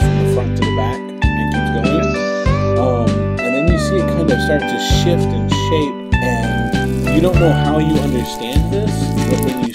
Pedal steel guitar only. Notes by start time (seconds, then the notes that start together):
Already playing: G5
0.62 B5
1.22 A5
1.54 G5
1.84 E5
2.14 D5
2.46 D5
3.39 E5
3.70 D5
4.31 G5
4.62 G5
5.52 B5
6.13 A5
6.43 G5
6.75 G5
7.07 E5
7.37 F#5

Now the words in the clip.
from the front to the back and keeps going. Um, and then you see it kind of start to shift and shape, and you don't know how you understand this, but when you